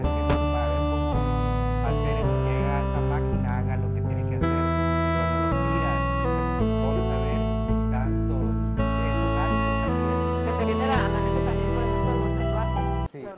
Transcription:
<<
  \new Staff \with { instrumentName = "String section" } { \time 6/8 \key e \dorian \tempo 4. = 55 << { r2. | r2. | r2. | r2. |
b''2.~ | b''2. | } \\ { r2. | r2. | r2. | r2. |
<a' cis''>2. | <g' e''>2. | } >> }
  \new Staff \with { instrumentName = "Tenor saxophone" } { \time 6/8 \key e \dorian d'4. b4 a8 | g2 r4 | e'4. cis'4 b8 | a2 r4 |
cis'4. b4 a8 | g2 r4 | }
  \new Staff \with { instrumentName = "Upright piano" } { \time 6/8 \key e \dorian r2. | r2. | r2. | r2. |
r2. | r2 e''8 g''8 | }
  \new Staff \with { instrumentName = "Upright piano" } { \clef bass \time 6/8 \key e \dorian d8 d8 d8 d4 d8 | c8 g8 c8 g4 c8 | e8 e8 e8 e4 e8 | a8 fis'8 a8 a8 e'8 a8 |
a8 e'8 a8 e'4 a8 | e8 e8 e8 e4 e8 | }
  \new Staff \with { instrumentName = "Fretless electric bass" } { \clef bass \time 6/8 \key e \dorian d,4. a,,4. | c,4. g,,4. | e,4. b,,4. | a,,4. a,,4. |
a,,4. e,4. | e,,4. b,,4. | }
>>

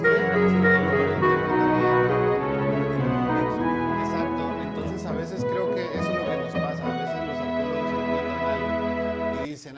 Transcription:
<<
  \new Staff \with { instrumentName = "Violin section" } { \time 2/4 \key e \major \tempo 4 = 102 fis''8 e''8 fis''8 e''8 | fis''8 dis''8 fis''8 dis''8 | cis''8 e''8 fis''8 dis''8 | gis''8 e''8 gis''8 e''8 |
r4 b'8. cis''16 | dis''8 cis''8 dis''8 fis''8 | e''2~ | e''2 | }
  \new Staff \with { instrumentName = "Violin section" } { \time 2/4 \key e \major cis''8 ais'8 cis''8 ais'8 | b'8 fis'8 b'8 fis'8 | a'8 cis''8 c''8 b'8 | b'8 gis'8 cis''8 b'8 |
r8 <e' b'>8 r8 <e' b'>8 | r8 <fis' b'>8 r8 <fis' b'>8 | <e' b'>2~ | <e' b'>2 | }
  \new Staff \with { instrumentName = "Clarinet" } { \time 2/4 \key e \major ais'8 gis'8 ais'8 gis'8 | fis'8 dis'8 fis'8 gis'8 | r4 b8 dis'8 | e'4. r8 |
r2 | r2 | r2 | r2 | }
  \new Staff \with { instrumentName = "Viola section" } { \clef bass \time 2/4 \key e \major e8 fis8 e8 fis8 | dis8 fis8 dis8 fis8 | cis'8 a8 b8 a8 | b8 gis8 b8 gis8 |
r8 <gis b>8 r8 <gis b>8 | r8 <a b>8 r8 <a b>8 | <gis b>2~ | <gis b>2 | }
  \new Staff \with { instrumentName = "Cello section" } { \clef bass \time 2/4 \key e \major fis,2 | b,2 | cis4 b,4 | e,4. r8 |
e,4 b,4 | e,4 e,4 | e,2~ | e,2 | }
  \new Staff \with { instrumentName = "Double bass section" } { \clef bass \time 2/4 \key e \major fis,,2 | b,,2 | cis,4 b,,4 | e,,4. r8 |
r2 | r2 | r2 | r2 | }
>>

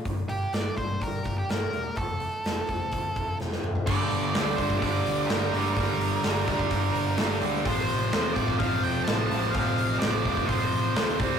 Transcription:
<<
  \new Staff \with { instrumentName = "Lead electric guitar" } { \time 4/4 \key g \minor \tempo 4 = 127 r8 g'8 d''8 c''8 bes'8. g'16 bes'4 | a'2. r4 | d''4. c''8 d''4 bes'4 | bes'2.~ bes'8 r8 |
c''4. d''8 f''8 g''8 a''8 a''8 | f''4 d''4 c''4. r8 | }
  \new Staff \with { instrumentName = "Steel-string acoustic guitar" } { \time 4/4 \key g \minor g,8 bes8 g8 d'8 g'8 bes8 d'8 g'8 | f,8 a8 f8 c'8 f'8 a8 c'8 f'8 | r1 | r1 |
r1 | r1 | }
  \new Staff \with { instrumentName = "Overdriven electric guitar" } { \clef bass \time 4/4 \key g \minor r1 | r1 | <g, d g>4 <g, d g>8 <g, d g>8 <g, d g>4 <g, d g>8 <g, d g>8 | <g, d g>4 <g, d g>8 <g, d g>8 <g, d g>4 <g, d g>8 <g, d g>8 |
<f, c f>4 <f, c f>8 <f, c f>8 <f, c f>4 <f, c f>8 <f, c f>8 | <f, c f>4 <f, c f>8 <f, c f>8 <f, c f>4 <f, c f>8 <c g c'>8 | }
  \new Staff \with { instrumentName = "Overdriven electric guitar" } { \clef bass \time 4/4 \key g \minor r1 | r1 | <g, d g>4 <g, d g>8 <g, d g>8 <g, d g>4 <g, d g>8 <g, d g>8 | <g, d g>4 <g, d g>8 <g, d g>8 <g, d g>4 <g, d g>8 <g, d g>8 |
<f, c f>4 <f, c f>8 <f, c f>8 <f, c f>4 <f, c f>8 <f, c f>8 | <f, c f>4 <f, c f>8 <f, c f>8 <f, c f>4 <f, c f>8 <c g c'>8 | }
  \new Staff \with { instrumentName = "Picked electric bass" } { \clef bass \time 4/4 \key g \minor g,,8 g,,8 g,,8 g,,8 g,,8 g,,8 g,,8 e,,8 | f,,4 f,,8 f,,8 d,8 f,,8 f,,8 f,,8 | g,,8 g,,8 d,8 g,,8 g,,8 d,8 g,,8 g,,8 | g,,4 g,,8 d,8 g,,8 g,,8 g,,8 d,8 |
a,,8 a,,8 e,8 a,,8 a,,8 e,,8 a,,8 a,,8 | a,,4 a,,8 e,,8 a,,8 a,,8 d,8 c,8 | }
  \new DrumStaff \with { instrumentName = "Drums" } \drummode { \time 4/4 <hho bd>8 hho8 <hho sn>8 <hho bd>8 <hho bd>8 <hho bd>8 <hho sn>8 hho8 | <hho bd>8 hho8 <hho sn>8 <hho bd>8 <hho bd>8 <hho bd>8 sn16 sn16 toml16 tomfh16 | <cymc bd>8 hho8 <hho sn>8 <hho bd>16 bd16 <hho bd>8 hho8 <hho sn>8 hho8 | <hho bd>8 hho8 <hho sn>8 <hho bd>16 bd16 <hho bd>8 hho8 <hho sn>8 hho8 |
<hho bd>8 hho8 <hho sn>8 <hho bd>16 <bd sn>16 <hho bd>8 hho8 <hho sn>8 hho8 | <hho bd>8 hho8 <hho sn>8 <hho bd>16 bd16 <hho bd>8 hho8 <hho sn>8 <hho bd>8 | }
>>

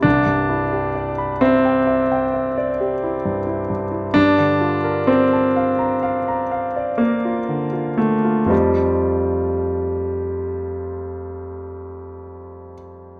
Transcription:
\new Staff \with { instrumentName = "Grand piano" } { \time 9/8 \key c \lydian \tempo 4. = 42 << { c,16 g,16 e'16 g'16 d''16 b''16 e''16 g''16 e''16 g''16 e''16 d''16 g'16 e'16 g,16 e'16 g,16 e'16 | \key f \mixolydian g,16 d16 f'16 bes'16 d''16 a''16 f''16 bes''16 f''16 bes''16 f''16 d''16 bes'16 f'16 d16 f'16 d16 f'16 | <f, f' c'' ees'' a''>1~ <f, f' c'' ees'' a''>8 | } \\ { d'4. c'2~ c'8 r8 | d'4 c'2 bes4 a8 | g1 r8 | } >> }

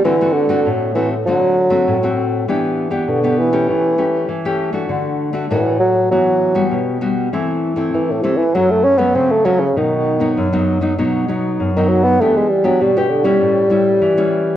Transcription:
<<
  \new Staff \with { instrumentName = "Nylon-string guitar" } { \time 4/4 \key d \mixolydian \tempo 4 = 99 << { <a c' fis'>16 <a c' fis'>8 <a c' fis'>8. <a c' fis'>16 r16 <a c' fis'>8 r16 <a c' fis'>8 <a c' fis'>8. | \key e \minor <b d' g'>8. <b d' g'>8 <b d' g'>8 <a cis' g'>8. <a cis' g'>8 r16 <a cis' g'>8 <a d' fis'>16~ | <a d' fis'>8. <a d' fis'>16 <a d' fis'>8. r16 <b fis'>8. <g b fis'>8. <g b fis'>8 | <a c' e'>8. <a c' e'>8. <a c' e'>16 r16 <fis a cis'>8 r16 <fis a cis'>8. <fis a cis'>16 r16 |
<fis b dis'>8. <fis b dis'>8 <fis b dis'>8 <fis b dis'>16 <fis b dis'>8 <fis b dis'>8. <fis b dis'>8. | <b d' g'>8 r16 <b d' g'>8 <b d' g'>8 <g cis' e'>8. <g cis' e'>8. <g cis' e'>8. | } \\ { d4 a,4 d4 a,4 | e4 b,4 e4 e4 | d4 a,4 e4 b,4 | e4 e4 fis,4 cis4 |
b,4 fis,4 b,4 fis,4 | e4 b,4 a,4 e4 | } >> }
  \new Staff \with { instrumentName = "Bassoon" } { \clef bass \time 4/4 \key d \mixolydian e8 d8 r8 e8 fis4. r8 | \key e \minor r4 d8 e8 e4 r4 | r4 e8 fis8 fis4 r4 | r4 e16 a,16 c16 e16 fis16 a16 cis'16 b16 c'16 a16 fis16 cis16 |
dis4 r2 r16 dis16 fis16 b16 | a16 gis16 g16 fis16 g16 b,16 d16 g2~ g16 | }
>>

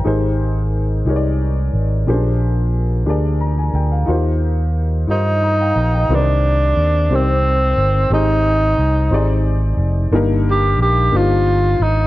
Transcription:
<<
  \new Staff \with { instrumentName = "Upright piano" } { \time 6/8 \key ees \major \tempo 4. = 60 << { g''16 r2 r8. | r2 bes''16 aes''16 g''16 f''16~ | f''16 r4. r16 <ees'' bes''>16 <f'' g''>16 f''16 g''16~ | g''16 r2 r8. |
r2. | r2. | } \\ { <ees' g' aes' bes' c''>4~ <ees' g' aes' bes' c''>16 r16 <ees' g' aes' bes' des'' d''>4~ <ees' g' aes' bes' des'' d''>16 r16 | <des' d' g' aes' bes' c''>4~ <des' d' g' aes' bes' c''>16 r16 <d' g' aes' bes' d''>4~ <d' g' aes' bes' d''>16 r16 | <ees' f' ges' g' bes' c''>4~ <ees' f' ges' g' bes' c''>16 r16 <ees' f' g' bes' c''>4~ <ees' f' g' bes' c''>16 r16 | <ees c' g' bes' ces'' c''>4~ <ees c' g' bes' ces'' c''>16 r16 <c' ees' g' bes' c''>4~ <c' ees' g' bes' c''>16 r16 |
<c' ees' g' aes' c''>4~ <c' ees' g' aes' c''>16 r16 <c' ees' g' aes' d''>4~ <c' ees' g' aes' d''>16 r16 | <bes d' ees' g' bes'>4~ <bes d' ees' g' bes'>16 r16 <bes d' ees' f' g' c''>4~ <bes d' ees' f' g' c''>16 r16 | } >> }
  \new Staff \with { instrumentName = "Upright piano" } { \clef bass \time 6/8 \key ees \major aes,4. r4. | bes,4. r4. | ees4. r4. | c4. r4. |
aes,4. r4. | g,4. r4. | }
  \new Staff \with { instrumentName = "Tenor saxophone" } { \time 6/8 \key ees \major r2. | r2. | r4. ees'4. | d'4. c'4. |
ees'2 r4 | r8 g'8 g'8 f'4 ees'8 | }
  \new Staff \with { instrumentName = "Fingered electric bass" } { \clef bass \time 6/8 \key ees \major aes,,4. c,4 aes,,8 | bes,,4. d,4 d,8 | ees,4. g,4 bes,,8 | c,4 ees,8 c,4 g,,8 |
aes,,4 c,8 aes,,4 f,,8 | g,,4 bes,,8 g,,4 aes,,8 | }
>>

